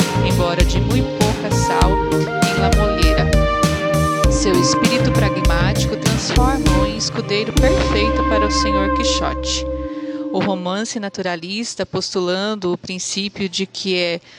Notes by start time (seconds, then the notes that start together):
Already playing: D3 C4 D4 G#4 A#4 C5
0.00 snare, closed hi-hat
0.15 A#1
0.30 A#1, closed hi-hat
0.60 kick, closed hi-hat
0.75 A#1
0.90 A#1, closed hi-hat
1.21 A#1, snare, closed hi-hat
1.51 A#1 A#4, open hi-hat
1.81 D#2 D#3 A#3 D#4 G4 A#4, kick, closed hi-hat
2.12 D#3, closed hi-hat
2.27 F5
2.42 snare, closed hi-hat
2.57 D#2
2.72 D#2 D#5, kick, closed hi-hat
3.02 D#5, kick, closed hi-hat
3.18 D#2
3.33 D#2 D5, kick, closed hi-hat
3.63 D#2, snare, closed hi-hat
3.93 D#2, open hi-hat
4.24 C2 C3 D4 D#4 C5 D5, kick, closed hi-hat
4.54 C3, closed hi-hat
4.85 snare, closed hi-hat
5.00 C2
5.15 C2, closed hi-hat
5.45 kick, closed hi-hat
5.60 C2
5.75 C2, closed hi-hat
6.06 C2, snare, closed hi-hat
6.36 C2 D4 D#4 A#4, kick, open hi-hat
6.64 C2 C3 D#3 D4 D#4 C5 D5, kick, snare
7.55 C2 D4 D#4 C5, kick, crash
7.59 C5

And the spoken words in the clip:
embora de muito pouca sal em la molheira. Seu espírito pragmático transforma-o em escudeiro perfeito para o senhor Quixote. O romance naturalista, postulando o princípio de que é